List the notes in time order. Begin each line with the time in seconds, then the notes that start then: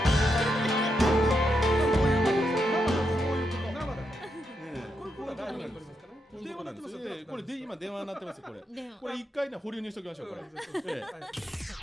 Already playing: D5 F5
0.05 D1 D2 A2 D3 A3 C4 F4 A5 C6, kick, crash
0.35 D3 A3 C4 F4, ride
0.67 D3 A3 C4 F4, ride
0.99 D1 D3 A3 C4 F4 A4, snare, ride
1.30 D3 A3 C4 F4 C5, ride
1.47 B4
1.62 D3 A3 C4 F4 A4, ride
1.93 F1 F2 C3 F3 A3 C4 F4 C5 A5 C6, kick, ride
2.25 F3 A3 C4 F4 G4, ride
2.42 B4
2.55 F3 A3 C4 F4 A4, ride
2.87 F1 F3 A3 C4 F4, snare, ride
3.18 F3 A3 C4 F4, ride
3.50 F3 A3 C4 F4, ride
3.80 C2 C3 G3 C4 E4 G4 C5 E5 G5 B5, kick, ride
4.13 C4 E4 G4 C5, ride
4.43 C4 E4 G4 C5, ride
4.73 C2 C4 E4 G4 C5, snare, ride
5.04 C4 E4 G4 B4 C5, ride
5.20 A4
5.36 C4 E4 G4 A4 C5, ride
5.65 G1 G2 D3 G3 B3 D5 F5, kick, ride
5.70 D4 G4
5.97 D4 G4 B4, ride
6.01 G3 B3
6.13 C5
6.27 G3 B4, kick, ride
6.32 B3 D4 G4
6.61 G1 G3 B3 D4 G4, snare
6.92 G3 B3 D4 G4, high tom
7.09 mid tom
7.23 G3 B3 D4 G4, mid tom
7.39 floor tom